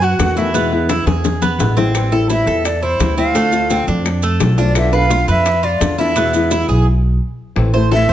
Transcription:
Already playing: upright bass F#2
0.02 cuban tres F#4, flute F#5, high bongo
0.19 upright bass E2, nylon-string guitar D#3 A3 B3 F#4, high bongo, low bongo, maracas
0.36 nylon-string guitar D#3 A3 B3 F#4, cuban tres E4, flute E5, maracas
0.53 nylon-string guitar B2 E3 G#3 B3 E4, cuban tres B3, high bongo, maracas
0.72 nylon-string guitar E3 G#3 B3 E4
0.88 nylon-string guitar E3 G#3 B3 E4, cuban tres E4, low bongo, maracas
1.06 upright bass E2, cuban tres G#4, low bongo, maracas
1.24 muted nylon-string guitar stroke, low bongo, maracas
1.42 cuban tres B3, low bongo, maracas
1.59 upright bass A1, nylon-string guitar E3 G#3 B3 E4, low bongo, maracas
1.77 nylon-string guitar E3 G#3 B3 E4, cuban tres C4, low bongo, maracas
1.94 nylon-string guitar E3 G3 C4 E4, high bongo, maracas
2.12 nylon-string guitar G3 C4 E4, cuban tres A4, high bongo
2.29 nylon-string guitar E3 G3 C4 E4, cuban tres E4, flute E5, high bongo, maracas
2.46 upright bass E2, cuban tres A4, high bongo, maracas
2.64 flute D5, muted nylon-string guitar stroke, high bongo, maracas
2.82 cuban tres E4, flute C5, high bongo
2.99 upright bass D2, nylon-string guitar E3 G3 C4 E4, high bongo, low bongo, maracas
3.17 nylon-string guitar G3 C4 E4, cuban tres C4, flute F5, maracas
3.34 nylon-string guitar D3 A3 C4 F4, cuban tres A3, high bongo, maracas
3.52 nylon-string guitar A3 C4 F4, high bongo, maracas
3.69 nylon-string guitar D3 A3 C4 F4, cuban tres C4, high bongo, maracas
3.87 upright bass F2, cuban tres D4, high bongo, maracas
4.05 muted nylon-string guitar stroke, high bongo, maracas
4.22 cuban tres A3, maracas
4.40 upright bass B1, nylon-string guitar D3 A3 C4 F4, high bongo, low bongo, maracas
4.58 nylon-string guitar A3 C4 F4, cuban tres D4, flute D5, high bongo, maracas
4.75 nylon-string guitar B2 D3 B3 D4 F4, flute E5, high bongo, maracas
4.92 nylon-string guitar D3 B3 D4 F4, cuban tres B4, flute F5, high bongo
5.09 nylon-string guitar D3 B3 D4 F4, cuban tres F4, high bongo, maracas
5.28 upright bass F2, cuban tres B4, flute E5, high bongo, maracas
5.45 muted nylon-string guitar stroke, high bongo, maracas
5.63 cuban tres F4, flute D5, high bongo
5.80 upright bass E2, nylon-string guitar D3 B3 D4 F4, high bongo, low bongo, maracas
5.98 nylon-string guitar D3 B3 D4 F4, cuban tres E4, flute E5, maracas
6.16 nylon-string guitar B2 E3 G#3 B3 E4, cuban tres B3, high bongo, maracas
6.33 nylon-string guitar E3 G#3 B3 E4, high bongo, maracas
6.51 nylon-string guitar E3 G#3 B3 E4, cuban tres E4, high bongo, maracas
6.68 upright bass B1, cuban tres G#4, high bongo, maracas
7.56 upright bass A1, nylon-string guitar E3 A3 C4 E4, high bongo
7.74 nylon-string guitar A3 C4 E4, cuban tres C5, high bongo
7.91 nylon-string guitar E3 A3 C4 E4, cuban tres A4, flute E5, high bongo
8.09 upright bass E2

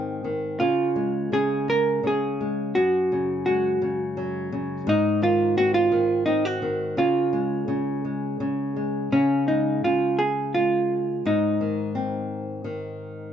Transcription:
Already playing: nylon-string guitar G#2 D#3 C4, hollow-body jazz guitar D#4
0.24 nylon-string guitar D#3
0.60 nylon-string guitar C#3, hollow-body jazz guitar F4
0.96 nylon-string guitar G#3
1.32 nylon-string guitar C#3, hollow-body jazz guitar G#4
1.68 nylon-string guitar G#3, hollow-body jazz guitar A#4
2.03 nylon-string guitar C#3, hollow-body jazz guitar G#4
2.41 nylon-string guitar G#3
2.75 nylon-string guitar F#2, hollow-body jazz guitar F#4
3.12 nylon-string guitar C#3
3.46 nylon-string guitar G#3, hollow-body jazz guitar F#4
3.82 nylon-string guitar C#3
4.17 nylon-string guitar F#3
4.52 nylon-string guitar C#3
4.87 nylon-string guitar G#2, hollow-body jazz guitar D#4
5.22 nylon-string guitar D#3, hollow-body jazz guitar F4
5.57 nylon-string guitar C4, hollow-body jazz guitar F#4
5.74 hollow-body jazz guitar F4
5.92 nylon-string guitar D#3
6.26 nylon-string guitar C4, hollow-body jazz guitar D#4
6.45 hollow-body jazz guitar F#4
6.62 nylon-string guitar D#3
6.97 nylon-string guitar C#3, hollow-body jazz guitar F4
7.33 nylon-string guitar G#3
7.68 nylon-string guitar C#3
8.05 nylon-string guitar G#3
8.40 nylon-string guitar C#3
8.76 nylon-string guitar G#3
9.12 nylon-string guitar C#3, hollow-body jazz guitar C#4
9.48 nylon-string guitar G#3, hollow-body jazz guitar D#4
9.84 nylon-string guitar C#3, hollow-body jazz guitar F4
10.19 hollow-body jazz guitar G#4
10.54 nylon-string guitar G#3, hollow-body jazz guitar F4
11.25 nylon-string guitar G#2, hollow-body jazz guitar D#4
11.61 nylon-string guitar D#3
11.95 nylon-string guitar C4
12.64 nylon-string guitar D#3

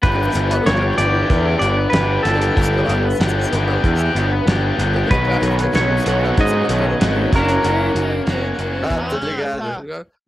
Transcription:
0.02 picked electric bass G1, overdriven electric guitar B3 D4 G4, clean electric guitar B4, kick, closed hi-hat
0.35 picked electric bass G1, closed hi-hat
0.51 muted overdriven electric guitar stroke, closed hi-hat
0.66 picked electric bass G1, overdriven electric guitar B3 D4 G4, clean electric guitar C#5, snare, closed hi-hat
0.98 picked electric bass G1, overdriven electric guitar B3 D4 G4, clean electric guitar D5, closed hi-hat
1.14 overdriven electric guitar D4 G4
1.30 picked electric bass E2, kick, closed hi-hat
1.45 overdriven electric guitar D4 G4
1.59 picked electric bass G1, overdriven electric guitar B3 D4, clean electric guitar D5, closed hi-hat
1.64 overdriven electric guitar G4
1.77 muted overdriven electric guitar stroke
1.90 picked electric bass G1, overdriven electric guitar B3 D4, clean electric guitar B4, closed hi-hat
1.94 overdriven electric guitar G4, snare
2.23 picked electric bass G1, overdriven electric guitar B3 D4, clean electric guitar A4, snare, closed hi-hat
2.27 overdriven electric guitar G4
2.40 overdriven electric guitar D4 G4, closed hi-hat
2.56 picked electric bass G1, overdriven electric guitar B3 D4 G4, kick, closed hi-hat
2.88 picked electric bass G1, closed hi-hat
3.05 muted overdriven electric guitar stroke
3.20 picked electric bass G1, overdriven electric guitar B3 D4 G4, snare, closed hi-hat
3.52 picked electric bass G1, overdriven electric guitar B3 D4 G4, closed hi-hat
3.67 overdriven electric guitar D4 G4
3.84 picked electric bass E2, kick, closed hi-hat
3.99 overdriven electric guitar D4 G4
4.15 picked electric bass G1, overdriven electric guitar B3 D4 G4, closed hi-hat
4.32 muted overdriven electric guitar stroke
4.47 picked electric bass G1, overdriven electric guitar B3 D4 G4, snare, closed hi-hat
4.78 picked electric bass G1, overdriven electric guitar B3 D4 G4, closed hi-hat
4.94 overdriven electric guitar D4 G4
5.10 picked electric bass B1, overdriven electric guitar D#3 F#3 B3 D#4 F#4, clean electric guitar B4, kick, closed hi-hat
5.42 picked electric bass B1, closed hi-hat
5.59 muted overdriven electric guitar stroke, closed hi-hat
5.73 picked electric bass B1, overdriven electric guitar F#3 B3 D#4 F#4, clean electric guitar C#5, snare, closed hi-hat
6.06 picked electric bass B1, overdriven electric guitar F#3 B3 D#4 F#4, closed hi-hat
6.21 overdriven electric guitar B3 D#4 F#4
6.37 picked electric bass G#2, overdriven electric guitar C#4, clean electric guitar D#5, kick, closed hi-hat
6.53 overdriven electric guitar B3 D#4 F#4
6.69 picked electric bass B1, overdriven electric guitar D#3 F#3 B3 D#4 F#4, closed hi-hat
6.85 muted overdriven electric guitar stroke
7.00 picked electric bass G#1, overdriven electric guitar F#3 B3 C#4 D#4 F#4, snare, closed hi-hat
7.31 picked electric bass F#1, overdriven electric guitar A#3 C#4 F#4, kick, snare, closed hi-hat
7.36 clean electric guitar A#4
7.47 overdriven electric guitar C#4 F#4, closed hi-hat
7.63 picked electric bass F#1, overdriven electric guitar A#3 C#4 F#4, closed hi-hat
7.95 picked electric bass F#1, closed hi-hat
8.12 muted overdriven electric guitar stroke
8.26 picked electric bass F#1, overdriven electric guitar A#3 C#4 F#4, snare, closed hi-hat
8.57 picked electric bass F#1, overdriven electric guitar A#3 C#4 F#4 G#4, closed hi-hat
8.73 overdriven electric guitar C#4 F#4
8.90 picked electric bass E2, overdriven electric guitar C#4, kick, closed hi-hat
9.04 overdriven electric guitar C#4 F#4
9.20 picked electric bass F#1, overdriven electric guitar A#3 C#4 F#4, closed hi-hat
9.38 muted overdriven electric guitar stroke
9.53 picked electric bass F#1, overdriven electric guitar A#3 C#4 F#4, kick, snare
9.69 high tom
9.84 picked electric bass F#1, overdriven electric guitar A#3 C#4 F#4, mid tom
10.00 overdriven electric guitar C#4 F#4, floor tom

